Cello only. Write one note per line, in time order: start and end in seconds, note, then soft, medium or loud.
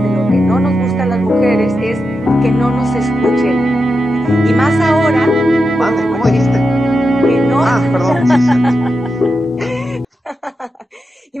0.00 0.31 G#3 medium
0.29 1.30 F#3 medium
1.29 1.79 G#3 medium
1.77 2.25 A3 medium
2.26 4.27 B3 medium
4.25 6.25 E4 medium
6.23 8.21 C#4 medium
8.22 9.19 B3 medium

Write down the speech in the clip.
de lo que no nos gusta a las mujeres es que no nos escuchen. Y más ahora. Mande, ¿cómo dijiste? Que no. Ah, perdón, sí, cierto. y